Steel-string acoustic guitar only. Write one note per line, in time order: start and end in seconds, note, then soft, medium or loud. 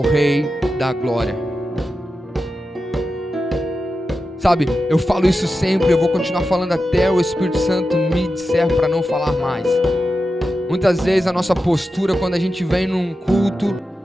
0.03 0.58 F#2 medium
0.03 0.42 A#4 loud
0.43 0.62 A#4 medium
0.62 1.16 F#3 medium
0.62 1.78 F#4 medium
1.00 2.33 E4 soft
1.20 1.74 C#3 medium
1.20 2.34 C#5 soft
1.76 2.31 F#3 medium
2.35 2.89 F#2 medium
2.35 2.93 A#4 medium
2.75 4.48 F#4 medium
2.94 3.48 F#3 medium
2.94 3.51 A#4 medium
3.33 4.65 E4 medium
3.51 4.05 C#3 medium
3.51 4.64 A#4 medium
4.10 4.63 F#3 medium
4.49 5.07 F#4 medium
4.68 5.21 B2 medium
4.68 5.80 B4 medium
5.08 5.23 F#4 medium
5.23 5.79 F#3 medium
5.23 5.37 G#4 medium
5.37 6.39 A4 medium
5.64 7.00 D#4 soft
5.80 6.36 F#3 medium
5.80 6.18 B4 medium
6.19 6.75 C#5 loud
6.40 6.93 F#3 medium
6.75 7.52 B4 loud
6.97 7.51 B2 medium
6.97 8.12 A4 loud
7.36 9.25 D#4 medium
7.54 8.08 F#3 medium
7.54 7.90 B4 loud
7.90 8.10 C5 medium
8.10 8.65 F#3 medium
8.10 8.48 B4 medium
8.49 8.69 B4 medium
8.68 9.22 F#3 medium
8.68 9.07 B4 medium
9.09 9.26 C5 medium
9.26 9.80 B2 medium
9.26 9.63 B4 loud
9.64 10.41 B4 medium
9.84 10.37 F#3 medium
9.84 10.98 F#4 medium
10.43 10.95 F#3 medium
10.43 11.54 B4 soft
10.99 11.35 A2 medium
11.36 11.55 G#2 medium
11.55 12.09 F#2 medium
11.55 11.74 G#4 medium
11.74 12.11 A#4 soft
11.93 13.63 F#4 medium
12.11 12.65 F#3 medium
12.11 12.69 A#4 soft
12.69 13.23 C#3 medium
12.69 13.79 A#4 soft
13.27 13.65 A#2 medium
13.64 13.79 B2 medium
13.64 13.79 F#4 medium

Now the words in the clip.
Rei da Glória. Sabe, eu falo isso sempre, eu vou continuar falando até o Espírito Santo me disser para não falar mais. Muitas vezes a nossa postura, quando a gente vem num culto